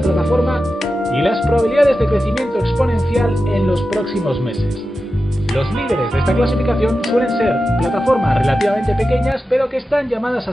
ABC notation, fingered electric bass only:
X:1
M:4/4
L:1/16
Q:"Swing 16ths" 1/4=77
K:Eblyd
V:1 name="Fingered electric bass" clef=bass
E,,4 z3 D,, z2 C,,2 z B,,, F,,,2 | G,,,4 z3 _A,,, z2 G,,,4 z F,,, | C,,4 z3 B,,, z2 A,,,2 z G,,, C,,2 |]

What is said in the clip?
plataforma y las probabilidades de crecimiento exponencial en los próximos meses. Los líderes de esta clasificación suelen ser plataformas relativamente pequeñas pero que están llamadas a